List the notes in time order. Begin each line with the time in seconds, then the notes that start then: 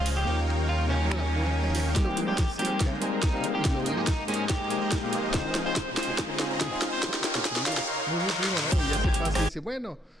Already playing: C#2 C#3 F3 G#3 C#4 D#4 F4 G#4 C5 D#5 F5
0.06 open hi-hat
0.17 G4
0.25 D#2 C#3 G3 A#3 C#4 D#4 F4 G4 A#4 C#5 F5 G5, noise sweep
0.69 F4
0.90 C#4
1.11 C#4, finger snap
1.75 open hi-hat
1.95 D#3 G3 G#3 A#3 C4 D#4 G4 G#4 A#4 C5 G5, kick, snare, closed hi-hat, riser
2.17 closed hi-hat
2.27 G3 G#3 A#3 C4 D#4 G4 G#4 A#4 C5 G#5
2.38 kick, snare, closed hi-hat
2.58 G3 G#3 A#3 C4 D#4 G4 G#4 A#4 C5 G#5, closed hi-hat
2.65 closed hi-hat
2.80 G#3 G#4 A#4 C5 A#5, kick, snare, closed hi-hat
3.01 G3 G#3 A#3 C4 D#4 G#4 A#4 C5 G#5, closed hi-hat
3.13 G#3 G#4 A#4 C5 A#5
3.23 D#4, kick, snare, closed hi-hat
3.33 G3 G#3 A#3 C4 D#4 G#4 A#4 C5 F5
3.44 closed hi-hat
3.55 G4
3.64 G#2 F3 G#3 A#3 D#4 G4 G#4 A#4 C5 D#5 G5, kick, snare, closed hi-hat
3.86 closed hi-hat
3.96 G#3 A#3 D#4 G4 G#4 A#4 C5 D#5 G#5
4.07 D#4, kick, snare, closed hi-hat
4.27 G#3 A#3 C#4 D#4 G4 G#4 A#4 C5 D#5 G#5, closed hi-hat
4.34 closed hi-hat
4.49 G#3 G4 G#4 A#4 C5 D#5 A#5, kick, snare, closed hi-hat
4.70 G#3 A#3 D#4 G4 G#4 A#4 C5 D#5 G#5, closed hi-hat
4.81 G#3 G#4 A#4 C5 D#5 A#5
4.92 kick, snare, closed hi-hat
5.02 G#3 A#3 D#4 G4 G#4 A#4 C5 D#5 F5
5.13 closed hi-hat
5.33 C#3 G#3 C4 C#4 D#4 F4 G#4 C5 D#5 F5, kick, snare, closed hi-hat
5.55 snare, closed hi-hat
5.65 G#3 C4 C#4 D#4 F4 G#4 C5 D#5 G#5
5.76 kick, snare, closed hi-hat
5.96 G#3 C4 C#4 D#4 F4 G#4 C5 D#5 G#5, snare, closed hi-hat
6.03 closed hi-hat
6.18 C#4 G#4 C5 D#5 A#5, kick, snare, closed hi-hat
6.38 G#3 C4 C#4 D#4 F4 G#4 C5 D#5 G#5, snare, closed hi-hat
6.51 C#4 G#4 C5 D#5 A#5
6.61 G#4, kick, snare, closed hi-hat
6.71 G#3 C4 C#4 D#4 F4 G#4 C5 D#5 F5
6.82 snare, closed hi-hat
6.93 C5
7.02 A#3 C#4 D#4 F4 G4 A#4 C#5 F5 G5, kick, snare, closed hi-hat
7.14 snare
7.24 snare, closed hi-hat
7.34 A#3 C#4 D#4 F4 G4 A#4 C#5 F5 A#5, snare
7.45 G#4, kick, snare, closed hi-hat
7.56 snare
7.65 A#3 C#4 D#4 F4 G4 A#4 C#5 F5 A#5, snare, closed hi-hat
7.72 closed hi-hat
7.77 snare
7.87 D#4 A#4 C#5 F5 C6, reverse cymbal
8.20 D#4 A#4 C#5 F5 A#5
8.30 snare
8.41 D#4 A#4 C#5 F5 C6, snare
8.58 snare
8.72 G#1 G#3 G4 G#4 A#4 C5 G5 G6, kick, closed hi-hat, crash, impact
8.93 closed hi-hat
9.04 G#1 G#3 G4 G#4 A#4 C5 G#5 G#6, kick
9.14 closed hi-hat
9.25 closed hi-hat
9.35 G#1 G#3 G4 G#4 A#4 C5 G#5 G#6, cross-stick, open hi-hat